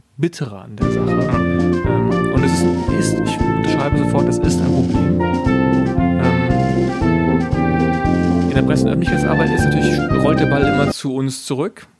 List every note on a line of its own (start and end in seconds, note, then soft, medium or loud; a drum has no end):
0.81 1.25 A#1 medium
0.81 2.84 F3 medium
0.81 2.84 D4 medium
0.81 1.34 G4 medium
0.81 0.94 D5 medium
0.81 1.05 D6 medium
0.81 concert bass drum medium
0.81 snare medium
0.81 crash soft
1.07 1.17 F3 medium
1.07 1.17 D4 medium
1.07 1.17 F4 medium
1.07 1.31 D#5 medium
1.07 1.13 D#6 medium
1.20 snare medium
1.33 1.76 F2 medium
1.33 1.85 F4 medium
1.33 1.69 D5 medium
1.33 1.74 D6 medium
1.33 concert bass drum medium
1.33 snare medium
1.59 1.68 F3 medium
1.59 1.68 D4 medium
1.59 1.68 F4 medium
1.59 snare soft
1.72 1.84 C5 medium
1.72 1.87 C6 medium
1.72 snare soft
1.84 2.28 A#1 medium
1.84 2.38 G4 medium
1.84 1.97 A#4 medium
1.84 2.12 A#5 medium
1.84 concert bass drum medium
2.09 2.19 F3 medium
2.09 2.19 D4 medium
2.09 2.19 F4 medium
2.09 2.35 D5 medium
2.09 2.36 D6 medium
2.09 snare soft
2.36 2.80 F2 medium
2.36 3.38 F4 medium
2.36 2.72 A4 medium
2.36 2.73 A5 medium
2.36 concert bass drum medium
2.36 snare medium
2.61 2.71 F3 medium
2.61 2.70 D4 medium
2.61 2.70 F4 medium
2.76 2.89 A#4 medium
2.76 2.87 A#5 medium
2.88 3.31 A1 medium
2.88 4.91 F3 medium
2.88 3.87 D#4 medium
2.88 3.24 C5 medium
2.88 3.24 C6 medium
2.88 concert bass drum medium
2.88 snare medium
3.12 3.22 F3 medium
3.12 3.22 D#4 medium
3.12 3.22 F4 medium
3.26 3.32 A4 medium
3.26 3.39 A5 medium
3.26 snare medium
3.39 3.83 A1 medium
3.39 3.50 F4 medium
3.39 4.64 A4 medium
3.39 4.65 A5 medium
3.39 concert bass drum medium
3.39 snare medium
3.64 3.75 F3 medium
3.64 3.76 D#4 medium
3.64 3.75 D#4 medium
3.64 3.75 F4 medium
3.64 snare medium
3.79 snare medium
3.91 4.35 A#1 medium
3.91 4.94 D4 medium
3.91 4.15 D4 medium
3.91 concert bass drum medium
4.16 4.26 F3 medium
4.16 4.26 D4 medium
4.16 4.26 F4 medium
4.16 4.91 F4 medium
4.16 snare soft
4.43 4.86 F2 medium
4.43 concert bass drum medium
4.43 snare medium
4.69 4.78 F3 medium
4.69 4.78 D4 medium
4.69 4.78 F4 medium
4.93 5.38 F2 medium
4.93 6.97 F3 medium
4.93 7.00 C4 medium
4.93 5.47 D4 medium
4.93 5.06 A4 medium
4.93 4.99 A5 medium
4.93 concert bass drum medium
4.93 snare medium
4.93 crash soft
5.20 5.30 F3 medium
5.20 5.30 C4 medium
5.20 5.29 F4 medium
5.20 5.32 A#4 loud
5.20 5.48 A#5 medium
5.33 snare medium
5.45 5.90 C2 medium
5.45 7.00 C4 medium
5.45 5.82 A4 medium
5.45 5.85 A5 medium
5.45 concert bass drum medium
5.45 snare medium
5.72 5.82 F3 medium
5.72 5.82 C4 medium
5.72 5.81 F4 medium
5.72 snare medium
5.85 5.91 G4 medium
5.85 5.91 G5 medium
5.85 snare medium
5.96 6.41 F2 medium
5.96 6.21 F4 medium
5.96 6.22 F5 medium
5.96 concert bass drum medium
6.22 6.32 F3 medium
6.22 6.32 C4 medium
6.22 6.32 F4 medium
6.22 6.47 A4 loud
6.22 6.49 A5 medium
6.22 snare soft
6.49 6.88 C2 medium
6.49 6.85 F4 medium
6.49 6.86 F5 medium
6.49 concert bass drum medium
6.49 snare medium
6.75 6.85 F3 medium
6.75 6.85 C4 medium
6.75 6.85 F4 medium
6.88 6.94 G4 medium
6.88 7.03 G5 medium
7.01 7.44 E2 medium
7.01 8.00 A#3 medium
7.01 8.92 C4 medium
7.01 7.32 E4 medium
7.01 7.38 A4 loud
7.01 7.39 A5 medium
7.01 concert bass drum medium
7.01 snare medium
7.27 7.37 A#3 medium
7.27 7.37 C4 medium
7.27 7.36 G4 medium
7.39 7.46 G4 medium
7.39 7.45 G5 medium
7.39 snare medium
7.52 7.96 E2 medium
7.52 7.76 D4 medium
7.52 8.79 G4 loud
7.52 8.78 G5 medium
7.52 concert bass drum medium
7.52 snare medium
7.78 7.88 A#3 medium
7.78 7.90 C4 medium
7.78 7.88 C4 medium
7.78 7.88 G4 medium
7.78 snare soft
7.92 snare soft
8.04 8.48 F2 medium
8.04 8.92 A3 medium
8.04 8.32 D#4 medium
8.04 concert bass drum medium
8.04 snare medium
8.30 8.39 A3 medium
8.30 8.39 C4 medium
8.30 8.56 D4 medium
8.30 8.39 F4 medium
8.56 8.99 C2 medium
8.56 9.08 C4 medium
8.56 concert bass drum medium
8.56 snare medium
8.81 8.91 A3 medium
8.81 8.91 C4 medium
8.81 8.91 F4 medium
9.07 9.51 D2 medium
9.07 10.07 F3 medium
9.07 9.60 B3 medium
9.07 10.12 B3 medium
9.07 9.31 G5 loud
9.07 9.13 G6 medium
9.07 concert bass drum medium
9.07 snare medium
9.07 crash soft
9.32 9.42 G3 medium
9.32 9.42 B3 medium
9.32 9.42 F4 medium
9.32 9.59 A5 loud
9.32 9.57 A6 medium
9.46 snare medium
9.58 10.02 D2 medium
9.58 10.10 D4 medium
9.58 9.97 G5 loud
9.58 9.95 G6 medium
9.58 concert bass drum medium
9.58 snare medium
9.83 9.93 G3 medium
9.83 9.93 B3 medium
9.83 9.93 F4 medium
9.83 snare medium
9.97 10.03 F5 medium
9.97 10.10 F6 medium
9.97 snare medium
10.09 10.54 C2 medium
10.09 10.92 G3 medium
10.09 10.92 C4 medium
10.09 10.59 D#4 medium
10.09 10.34 D#5 loud
10.09 10.16 D#6 medium
10.09 concert bass drum medium
10.35 10.45 G3 medium
10.35 10.45 C4 medium
10.35 10.45 G4 medium
10.35 10.60 G5 loud
10.35 10.61 G6 medium
10.35 snare soft
10.61 10.92 G1 medium
10.61 10.92 D4 medium
10.61 10.86 F5 loud
10.61 10.86 F6 medium
10.61 concert bass drum medium
10.61 snare medium
10.86 10.92 G3 medium
10.86 10.92 C4 medium
10.86 10.92 G4 medium
10.86 10.92 D#5 loud
10.86 10.92 D#6 medium